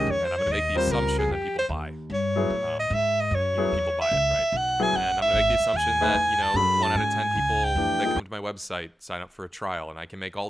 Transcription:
Already playing: D#5
0.07 F2 C#5
0.25 C5
0.38 C#5
0.47 D#2
0.52 D#5
0.75 G3 C4 F4 A#4 C5
0.87 C#2 A#4
1.18 G#4
1.28 F2
1.32 G4
1.59 C5
1.69 D#2
2.10 G2 C#5
2.36 F#3 B3 E4 G#4
2.50 A2
2.79 D#5
2.90 G#2 E5
3.21 D#5
3.31 F#2 C#5
3.58 F#3 B3 E4 G#4
3.72 E2
4.01 E5
4.11 C#2
4.38 muted upright bass stroke
4.52 B1
4.57 F#5
4.79 F#3 B3 E4 G#4 G#5
4.93 A1 F#5
5.22 E5
5.33 G#1
5.60 muted upright bass stroke
5.73 D#2 G#5
6.01 A3 D#4 G#4 B4
6.14 E2
6.42 A5
6.54 F#2 C#4 F#4 G#4 A4 B5
6.83 A5
6.95 G#2 G#5
7.35 C#2
7.64 G5
7.75 F2 E3 A3 D4 G4
8.04 F3 A#3 D#4 G#4
8.16 D#2

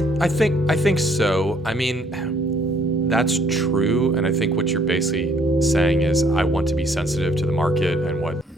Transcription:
Already playing: D3
0.06 G2 F#4 A4 B4
1.74 A2 E3 C4 G4 B4
5.09 D2 D3 E4 C5
6.77 G2 D3 F#4 A4 B4

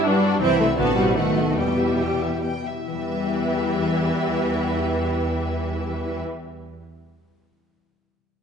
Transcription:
Already playing: G2 G3 B3 D4 G4
0.05 G3 D4 F#4 B4
0.25 D5
0.41 C2 C3 E3 G3 C4 E4 G5
0.58 C3 A3 C4 E4 E5
0.76 A1 A2 D3 F#3 B3 C4 F#4 A5
0.96 B2 G3 C4 F#4 F#5
1.16 B1 B2 D#3 A3 B3 F#4 F#5
1.36 B3 D#4 D#5
1.56 E2 B2 E3 G3 G4 G5
1.77 B3 E5
2.00 E4 G5
2.21 G4 E5
2.43 B4 G5
2.64 E4 E5
2.87 E2 E3 G3 B3 G4 B4 E5
2.95 G3
3.02 B3
3.09 E4
3.16 B4

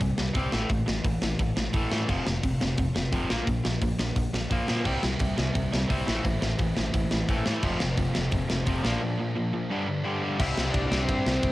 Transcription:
0.00 C2 C3 G3, kick, open hi-hat
0.18 C2 C3 G3, snare
0.35 C2 C3 G3 C4, kick, open hi-hat
0.52 A1 A2 E3 A3, snare
0.69 A1 A2 E3, kick, open hi-hat
0.87 A1 A2 E3, snare
1.05 A1 A2 E3, kick, open hi-hat
1.22 A1 A2 E3, snare
1.39 A1 A2 E3, kick, open hi-hat
1.57 A1 A2 E3, snare
1.73 A1 A2 E3 A3, kick, open hi-hat
1.91 A2 E3 A3, snare
2.09 F1 F2 C3 F3, kick, crash
2.26 F1 F2 C3, snare
2.43 F1 F2 C3, kick, open hi-hat
2.61 F1 F2 C3, snare
2.77 F1 F2 C3, kick, open hi-hat
2.95 F1 F2 C3, snare
3.12 F1 F2 C3 F3, kick, open hi-hat
3.29 A#1 A#2 F3 A#3, snare
3.46 A#1 A#2 F3, kick, open hi-hat
3.64 A#1 A#2 F3, snare
3.82 A#1 A#2 F3, kick, open hi-hat
3.99 A#1 A#2 F3, snare
4.16 A#1 A#2 F3, kick, open hi-hat
4.33 A#1 A#2 F3, snare
4.51 A#1 A#2 F3 A#3, kick, open hi-hat
4.68 A#2 F3 A#3, snare
4.85 C2 C3 G3 C4 E4, kick, crash
5.03 C2 C3 G3, snare
5.19 C2 C3 G3, kick, open hi-hat
5.37 C2 C3 G3, snare
5.55 C2 C3 G3, kick, open hi-hat
5.73 C2 C3 G3, snare
5.90 C2 C3 G3 C4, kick, open hi-hat
6.08 A1 A2 E3 A3 C4 E4, snare
6.25 A1 A2 E3, kick, open hi-hat
6.42 A1 A2 E3, snare
6.59 A1 A2 E3, kick, open hi-hat
6.77 A1 A2 E3, snare
6.94 A1 A2 E3, kick, open hi-hat
7.11 A1 A2 E3, snare
7.29 A1 A2 E3 A3, kick, open hi-hat
7.46 A2 E3 A3, snare
7.63 F1 F2 C3 F3 A3 C4, kick, crash
7.80 F1 F2 C3, snare
7.97 F1 F2 C3, kick, open hi-hat
8.15 F1 F2 C3, snare
8.32 F1 F2 C3, kick, open hi-hat
8.50 F1 F2 C3, snare
8.66 F1 F2 C3 F3, kick, open hi-hat
8.84 A#1 A#2 F3 A#3 D4, snare
9.02 A#2 F3
9.20 A#2 F3
9.36 A#2 F3
9.53 A#2 F3
9.71 G2 D3 F3 G3 B3 D4
9.88 G2 D3
10.04 G2 D3 G3
10.23 G2 D3 G3
10.38 C2 C3 G3 C4 E4 G4 E5, kick, crash
10.58 C2, snare
10.71 C2 D4 D5, kick, ride
10.90 C2 G3 C4 E4 G4, snare
10.94 C3
11.05 G2 C5, kick
11.09 C4, ride
11.26 C2, snare
11.31 C5
11.36 C4
11.43 C2, kick, ride

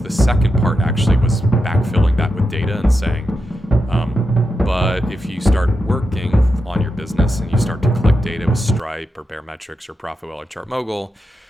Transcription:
0.09 taiko high
0.18 taiko, taiko low-mid, taiko mid, taiko high
0.32 taiko low-mid, taiko mid
0.41 taiko low-mid, taiko mid, taiko high
0.54 taiko low-mid, taiko mid, taiko high
0.63 taiko low-mid, taiko mid, taiko high
0.78 taiko low-mid, taiko mid
0.85 taiko low-mid, taiko mid, taiko high
0.98 taiko low-mid, taiko mid, taiko high
1.07 taiko, taiko low-mid, taiko mid, taiko high
1.22 taiko low-mid, taiko mid
1.29 taiko low-mid, taiko mid, taiko high
1.43 taiko low-mid, taiko mid, taiko high
1.52 taiko low-mid, taiko mid, taiko high
1.74 taiko low-mid, taiko mid, taiko high
1.87 taiko high
1.96 taiko, taiko low-mid, taiko high
2.18 taiko low-mid, taiko high
2.31 taiko high
2.39 taiko low-mid, taiko high
2.54 taiko low-mid
2.62 taiko low-mid, taiko high
2.75 taiko high
2.84 taiko, taiko high
3.06 taiko low-mid, taiko high
3.28 taiko high
3.51 taiko high
3.64 taiko high
3.71 taiko, taiko mid, taiko high
3.93 taiko mid, taiko high
4.07 taiko high
4.16 taiko mid, taiko high
4.29 taiko mid
4.36 taiko mid, taiko high
4.51 taiko high
4.60 taiko, taiko high
4.81 taiko mid, taiko high
5.03 taiko high
5.25 taiko high
5.38 taiko high
5.46 taiko, taiko low-mid, taiko high
5.68 taiko low-mid, taiko high
5.81 taiko high
5.90 taiko low-mid, taiko high
6.03 taiko low-mid
6.12 taiko low-mid, taiko high
6.24 taiko low-mid, taiko high
6.33 taiko, taiko low-mid, taiko high
6.54 taiko high
6.76 taiko low-mid, taiko high
6.97 taiko high
7.10 taiko high
7.19 taiko, taiko low-mid, taiko mid, taiko high
7.40 taiko high
7.53 taiko low-mid, taiko mid, taiko high
7.62 taiko high
7.83 taiko low-mid, taiko mid, taiko high
7.96 taiko high
8.04 taiko, taiko low-mid, taiko mid, taiko high
8.25 taiko high
8.38 taiko high
8.47 taiko low-mid, taiko mid, taiko high
8.68 taiko low-mid, taiko mid, taiko high

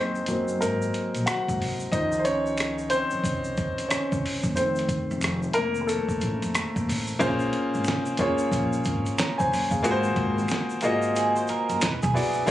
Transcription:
Already playing: F#1 A#3 C4 D#4 A#4 C5 D#5
0.15 shaker
0.26 F#1 F#3 A#3 C4, closed hi-hat, shaker
0.48 shaker
0.61 G#1 A#3 A#4, closed hi-hat, shaker
0.82 shaker
0.94 closed hi-hat, shaker
1.15 A#1, closed hi-hat, shaker
1.26 F#4 F#5, finger snap, cross-stick, closed hi-hat, shaker
1.48 G#1, kick, shaker
1.60 C2, open hi-hat
1.80 shaker
1.92 C#2 D#3 F3 D#4 C5 D#5, kick, closed hi-hat, shaker
2.12 shaker
2.19 C5
2.25 C#4 C#5, closed hi-hat, shaker
2.46 shaker
2.58 finger snap, cross-stick, closed hi-hat, shaker
2.78 shaker
2.90 C4 C5, muted upright bass stroke, closed hi-hat, shaker
3.11 F2, shaker
3.24 C2, kick, closed hi-hat, shaker
3.44 shaker
3.57 C#2, kick, closed hi-hat, shaker
3.78 closed hi-hat, shaker
3.89 C#4 C#5, finger snap, muted upright bass stroke, cross-stick, closed hi-hat, shaker
4.12 C2, kick, shaker
4.26 open hi-hat
4.43 F#1, kick, shaker
4.56 F1 D#3 A3 C4 C5, closed hi-hat, shaker
4.76 closed hi-hat, shaker
4.89 kick, closed hi-hat, shaker
5.11 F1, shaker
5.21 finger snap, cross-stick, closed hi-hat, shaker
5.43 shaker
5.53 F1 A#3 A#4, closed hi-hat
5.75 shaker
5.82 A#4
5.87 A3 A4, closed hi-hat, shaker
6.09 kick, shaker
6.21 A1, closed hi-hat, shaker
6.42 F2, closed hi-hat, shaker
6.55 finger snap, cross-stick, closed hi-hat, shaker
6.76 D#2, kick, shaker
6.89 A1, open hi-hat, shaker
7.07 shaker
7.19 A#1 A#3 C#4 F4 G#4 C5, kick, closed hi-hat, shaker
7.40 shaker
7.53 closed hi-hat
7.74 G#1, shaker
7.84 C2, finger snap, snare, closed hi-hat, shaker
8.06 shaker
8.17 C#2 A#3 C#4 F4 G#4 C#5, kick, closed hi-hat, shaker
8.38 shaker
8.52 A#1, kick, closed hi-hat, shaker
8.73 shaker
8.84 G#1, kick, closed hi-hat, shaker
9.06 closed hi-hat, shaker
9.18 C#5 A#5, finger snap, snare, closed hi-hat, shaker
9.38 C2 C5 G#5, kick, shaker
9.52 F#1, open hi-hat, shaker
9.71 G#4 F5, kick, shaker
9.83 G#1 A#3 F4 F#4 G#4 B4, closed hi-hat, shaker
9.91 C5
10.03 shaker
10.16 G#1, kick, closed hi-hat
10.38 shaker
10.48 finger snap, snare, closed hi-hat, shaker
10.70 shaker
10.81 G#1 A#3 F4 F#4 G#4 D#5, closed hi-hat, shaker
11.02 shaker
11.16 G#4, closed hi-hat, shaker
11.36 C5, shaker
11.47 A#4, muted upright bass stroke, closed hi-hat, shaker
11.69 F#1, closed hi-hat, shaker
11.81 E1 B4, finger snap, snare, closed hi-hat, shaker
12.03 B1 G#4, kick, shaker
12.13 B3 E4 F#4 G#4 D5, open hi-hat, shaker
12.33 C#2, shaker
12.46 A#3 D#4 F4, shaker

